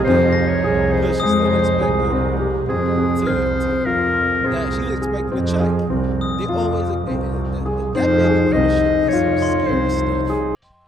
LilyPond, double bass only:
\new Staff \with { instrumentName = "Double bass" } { \clef bass \time 9/8 \key f \minor \tempo 4. = 68 f,8 r8 c,4 f,4 c,4. | f,4 c,4 f,4 c,4. | f,4 c,4 f,4 c,4. | f,4 c,4 f,4 c,4. | }